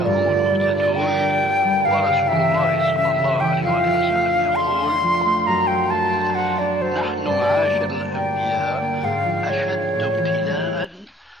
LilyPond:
<<
  \new Staff \with { instrumentName = "Flute" } { \time 4/4 \key d \minor \tempo 4 = 67 d''4 g''4 f''8 e''4~ e''16 g''16 | f''4 c'''4 bes''16 g''16 a''8 fis''16 d''16 c''8 | d''8. r16 g''4 f''8 cis''4. | }
  \new Staff \with { instrumentName = "Harp" } { \clef bass \time 4/4 \key d \minor <g, d'>16 d16 g16 d'16 bes'16 d'16 d16 g16 g,16 cis16 e16 cis'16 a'16 cis'16 cis16 e16 | f,16 f16 a16 d'16 a'16 d'16 f16 a16 fis,16 fis16 a16 d'16 c''16 d'16 fis16 a16 | g,16 d16 bes16 d'16 bes'16 d'16 d16 bes16 aes,16 f16 aes16 d'16 a,16 e16 g16 e'16 | }
>>